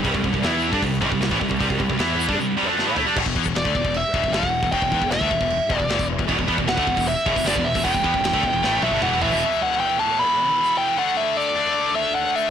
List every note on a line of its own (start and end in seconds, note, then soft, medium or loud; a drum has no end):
0.03 0.14 C2 loud
0.03 0.12 C3 loud
0.03 0.13 G3 loud
0.03 kick loud
0.03 open hi-hat medium
0.14 0.24 C2 medium
0.14 0.22 C3 medium
0.14 0.23 G3 medium
0.14 kick medium
0.23 0.33 C2 medium
0.23 0.32 C3 medium
0.23 0.32 G3 medium
0.23 kick medium
0.33 0.43 C2 medium
0.33 0.42 C3 medium
0.33 0.42 G3 medium
0.33 kick medium
0.43 0.71 E2 loud
0.43 0.72 E3 medium
0.43 0.71 B3 medium
0.43 0.71 E4 loud
0.43 snare loud
0.43 open hi-hat medium
0.71 0.82 G2 loud
0.71 0.80 G3 medium
0.71 0.81 D4 medium
0.71 kick loud
0.82 1.01 C2 medium
0.82 0.98 C3 medium
0.82 0.98 G3 medium
0.82 kick medium
0.82 open hi-hat medium
1.01 1.11 C2 medium
1.01 1.09 C3 medium
1.01 1.10 G3 medium
1.01 kick loud
1.11 1.19 C2 medium
1.11 1.20 C3 medium
1.11 1.20 G3 medium
1.11 kick medium
1.20 1.30 C2 medium
1.20 1.31 C3 medium
1.20 1.31 G3 medium
1.20 snare loud
1.20 open hi-hat medium
1.31 1.40 A1 medium
1.31 1.40 A2 medium
1.31 1.40 E3 loud
1.31 kick loud
1.40 1.50 C2 medium
1.40 1.48 C3 medium
1.40 1.49 G3 medium
1.40 kick medium
1.49 1.60 C2 medium
1.49 1.58 C3 medium
1.49 1.59 G3 medium
1.49 kick medium
1.59 1.69 C2 loud
1.59 1.68 C3 loud
1.59 1.69 G3 loud
1.59 kick medium
1.59 open hi-hat medium
1.69 1.79 C2 medium
1.69 1.78 C3 medium
1.69 1.79 G3 medium
1.69 kick medium
1.79 1.89 C2 medium
1.79 1.88 C3 medium
1.79 1.89 G3 medium
1.79 kick medium
1.89 1.99 C2 medium
1.89 1.98 C3 medium
1.89 1.99 G3 medium
1.89 kick medium
1.99 2.27 E2 medium
1.99 2.28 E3 medium
1.99 2.28 B3 medium
1.99 2.28 E4 loud
1.99 snare loud
1.99 open hi-hat medium
2.29 2.38 G2 loud
2.29 2.37 G3 medium
2.29 2.38 D4 medium
2.29 kick loud
2.38 2.54 C3 medium
2.38 2.54 G3 medium
2.57 2.67 C3 medium
2.57 2.67 G3 loud
2.67 2.86 D3 medium
2.67 2.87 A3 medium
2.67 2.87 D4 medium
2.79 snare medium
2.87 2.96 E3 medium
2.87 2.96 B3 loud
2.97 3.06 A3 medium
2.97 3.07 E4 medium
2.97 floor tom medium
3.07 3.16 G3 medium
3.07 3.16 D4 medium
3.16 3.26 E1 medium
3.16 3.25 E2 medium
3.16 3.25 B2 loud
3.16 kick loud
3.16 crash loud
3.16 crash medium
3.26 3.35 E1 medium
3.26 3.36 E2 medium
3.26 3.36 B2 medium
3.26 kick medium
3.36 3.45 E2 loud
3.36 3.45 E3 medium
3.36 3.45 B3 loud
3.36 kick medium
3.46 3.55 E1 medium
3.46 3.54 E2 medium
3.46 3.55 B2 medium
3.46 kick medium
3.55 3.64 E1 medium
3.55 3.65 E2 medium
3.55 3.64 B2 medium
3.55 3.97 D5 medium
3.55 snare loud
3.55 crash medium
3.64 3.74 D2 medium
3.64 3.74 D3 medium
3.64 3.74 A3 medium
3.64 kick loud
3.75 3.84 E1 medium
3.75 3.84 E2 medium
3.75 3.84 B2 medium
3.75 kick medium
3.84 4.03 E1 medium
3.84 4.01 E2 medium
3.84 4.01 B2 medium
3.84 kick medium
3.94 4.32 E5 medium
3.94 crash medium
4.14 4.23 E1 medium
4.14 4.23 E2 loud
4.14 4.23 B2 loud
4.14 kick loud
4.24 4.32 E1 medium
4.24 4.34 E2 medium
4.24 4.34 B2 medium
4.24 kick medium
4.32 4.42 G1 medium
4.32 4.43 G2 medium
4.32 4.43 D3 loud
4.32 4.72 F#5 loud
4.32 snare loud
4.32 crash medium
4.43 4.62 E1 medium
4.43 4.59 E2 medium
4.43 4.60 B2 medium
4.43 kick loud
4.63 4.72 E1 medium
4.63 4.72 E2 medium
4.63 4.73 B2 medium
4.63 kick loud
4.72 4.81 E1 loud
4.72 4.82 E2 loud
4.72 4.82 B2 loud
4.72 5.11 G5 loud
4.72 kick medium
4.72 crash medium
4.82 4.91 E1 medium
4.82 4.92 E2 medium
4.82 4.93 B2 medium
4.82 kick medium
4.92 5.01 E2 loud
4.92 5.02 E3 medium
4.92 5.02 B3 loud
4.92 kick medium
5.02 5.11 E1 medium
5.02 5.11 E2 medium
5.02 5.12 B2 medium
5.02 kick medium
5.11 5.21 E1 medium
5.11 5.22 E2 medium
5.11 5.22 B2 medium
5.11 5.78 E5 medium
5.11 snare loud
5.11 crash medium
5.21 5.30 D2 loud
5.21 5.31 D3 medium
5.21 5.31 A3 loud
5.21 kick loud
5.31 5.40 E1 medium
5.31 5.41 E2 medium
5.31 5.41 B2 medium
5.31 kick medium
5.41 5.59 E1 medium
5.41 5.57 E2 medium
5.41 5.57 B2 medium
5.41 kick medium
5.50 crash medium
5.70 5.79 E1 loud
5.70 5.78 E2 loud
5.70 5.79 B2 loud
5.70 kick loud
5.78 5.88 E1 medium
5.78 5.89 E2 medium
5.78 5.90 B2 medium
5.78 6.05 D5 medium
5.78 kick medium
5.89 5.98 G1 medium
5.89 5.99 G2 medium
5.89 5.99 D3 loud
5.89 snare loud
5.89 crash medium
5.99 6.17 E1 medium
5.99 6.15 E2 medium
5.99 6.15 B2 medium
5.99 kick medium
6.19 6.28 E1 medium
6.19 6.27 E2 medium
6.19 6.28 B2 medium
6.19 kick loud
6.29 6.38 E1 loud
6.29 6.37 E2 loud
6.29 6.37 B2 loud
6.29 kick loud
6.29 crash medium
6.38 6.48 E1 medium
6.38 6.48 E2 medium
6.38 6.47 B2 medium
6.38 kick medium
6.48 6.57 E2 loud
6.48 6.57 E3 loud
6.48 6.58 B3 loud
6.48 kick medium
6.58 6.67 E1 medium
6.58 6.66 E2 medium
6.58 6.67 B2 medium
6.58 kick medium
6.67 6.77 E1 medium
6.67 6.77 E2 medium
6.67 6.77 B2 medium
6.67 7.04 F#5 loud
6.67 snare loud
6.67 crash medium
6.77 6.86 D2 loud
6.77 6.87 D3 medium
6.77 6.87 A3 loud
6.77 kick loud
6.87 6.96 E1 medium
6.87 6.96 E2 medium
6.87 6.97 B2 medium
6.87 kick medium
6.97 7.15 E1 medium
6.97 7.13 E2 medium
6.97 7.13 B2 medium
6.97 kick medium
7.07 7.44 E5 medium
7.07 crash medium
7.26 7.35 E1 loud
7.26 7.35 E2 loud
7.26 7.35 B2 loud
7.26 kick loud
7.36 7.44 E1 medium
7.36 7.45 E2 medium
7.36 7.46 B2 medium
7.36 kick medium
7.45 7.54 G1 medium
7.45 7.55 G2 loud
7.45 7.55 D3 loud
7.45 7.66 D5 medium
7.45 snare loud
7.45 crash medium
7.56 7.74 E1 medium
7.56 7.71 E2 medium
7.56 7.71 B2 medium
7.56 kick medium
7.65 7.83 E5 medium
7.74 7.84 E1 medium
7.74 7.83 E2 medium
7.74 7.83 B2 medium
7.74 kick loud
7.84 7.94 E1 loud
7.84 7.93 E2 loud
7.84 7.94 B2 loud
7.84 8.98 G5 loud
7.84 kick loud
7.84 crash medium
7.94 8.04 E1 medium
7.94 8.04 E2 medium
7.94 8.03 B2 medium
7.94 kick medium
8.03 8.13 E2 loud
8.03 8.13 E3 medium
8.03 8.13 B3 loud
8.03 kick medium
8.14 8.23 E1 medium
8.14 8.23 E2 medium
8.14 8.23 B2 medium
8.14 kick medium
8.24 8.33 E1 medium
8.24 8.34 E2 medium
8.24 8.33 B2 medium
8.24 snare loud
8.24 crash medium
8.33 8.43 D2 medium
8.33 8.43 D3 medium
8.33 8.43 A3 loud
8.33 kick loud
8.43 8.52 E1 medium
8.43 8.52 E2 medium
8.43 8.53 B2 medium
8.43 kick medium
8.53 8.62 E1 medium
8.53 8.63 E2 medium
8.53 8.62 B2 medium
8.63 8.81 A1 medium
8.63 8.82 A2 medium
8.63 8.82 E3 loud
8.63 8.82 A3 loud
8.63 snare medium
8.81 8.91 B1 loud
8.81 8.91 B2 loud
8.81 8.92 F#3 loud
8.81 9.01 E5 medium
8.81 high tom medium
8.91 9.01 G1 loud
8.91 9.01 G2 medium
8.91 9.02 D3 medium
9.02 9.20 E1 loud
9.02 9.21 E2 medium
9.02 9.21 B2 loud
9.02 9.20 E3 medium
9.02 9.22 F#5 medium
9.02 mid tom medium
9.21 9.31 A1 medium
9.21 9.30 A2 medium
9.21 9.31 E3 medium
9.21 9.58 E5 loud
9.21 floor tom loud
9.30 9.40 E1 medium
9.30 9.38 E2 medium
9.30 9.39 B2 loud
9.39 9.98 E2 medium
9.39 9.98 B2 medium
9.39 9.98 E3 loud
9.62 9.79 F#5 loud
9.80 9.99 G5 loud
9.99 10.97 E2 medium
9.99 10.96 B2 medium
9.99 10.96 E3 loud
9.99 10.19 A5 loud
10.19 10.80 B5 loud
10.78 10.98 G5 loud
10.97 11.55 D3 loud
10.97 11.55 A3 loud
10.97 11.55 D4 loud
10.97 11.17 F#5 loud
11.17 11.37 E5 loud
11.37 11.95 D5 medium
11.55 12.49 D3 medium
11.55 12.49 A3 medium
11.55 12.49 D4 medium
11.96 12.15 E5 medium
12.15 12.36 F#5 loud
12.36 12.49 E5 loud